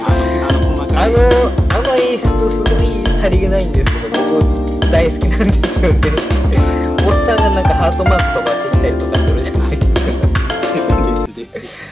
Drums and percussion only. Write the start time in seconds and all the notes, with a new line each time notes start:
0.09 kick, shaker
0.23 shaker
0.35 shaker
0.50 cross-stick, shaker
0.63 kick, shaker
0.76 shaker
0.89 shaker
1.04 shaker
1.16 kick, shaker
1.31 cross-stick, snare
1.43 shaker
1.58 kick, shaker
1.71 kick, clap, shaker
1.85 cross-stick, shaker
1.98 snare, shaker
2.12 shaker
2.25 kick, shaker
2.39 shaker
2.51 shaker
2.66 cross-stick, shaker
2.79 kick, shaker
2.93 shaker
3.06 cross-stick, shaker
3.20 shaker
3.33 kick, shaker
3.59 shaker
3.74 kick, shaker
3.87 kick, clap, shaker
4.01 shaker
4.14 cross-stick, shaker
4.28 shaker
4.41 kick, shaker
4.55 shaker
4.68 shaker
4.82 cross-stick, shaker
4.95 kick, shaker
5.09 shaker
5.22 shaker
5.37 shaker
5.49 kick, shaker
5.63 cross-stick, snare
5.76 shaker
5.90 kick, shaker
6.03 kick, clap, shaker
6.17 cross-stick, snare, shaker
6.30 snare, shaker
6.44 shaker
6.57 kick, shaker
6.72 shaker
6.84 shaker
6.98 cross-stick, shaker
7.11 kick, shaker
7.25 shaker
7.38 cross-stick, shaker
7.53 shaker
7.65 kick, shaker
7.92 shaker
8.06 kick, shaker
8.19 kick, clap, shaker
8.33 shaker
8.47 cross-stick, shaker
8.61 shaker
8.73 kick, shaker
8.88 shaker
9.00 shaker
9.15 cross-stick, shaker
9.27 kick, shaker
9.41 shaker
9.54 shaker
9.69 shaker
9.81 kick, shaker
9.96 cross-stick, snare
10.08 shaker
10.23 kick, shaker
10.35 kick, clap, shaker
10.49 cross-stick, shaker
10.63 snare, shaker
10.77 shaker
10.90 kick, shaker
11.04 shaker
11.16 shaker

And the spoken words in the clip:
あの、あの細かい。あの、あの演出すごいさりげないんですけど、僕大好きなんですよね。おっさんがなんかハートマーク飛ばしてきたりとかするじゃないですか。ですですです。